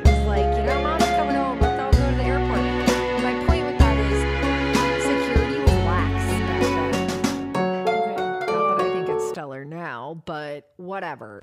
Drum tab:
RD |x-x-x-x-x-x-|x-x-x-x-x-x-|x-x-x-x-x-x-|x-x-x-------|
SD |------o-----|------o-----|------o-----|------o-ooo-|
BD |o---------o-|o---------o-|o---------o-|o-----------|

RD |------------|
SD |------------|
BD |------------|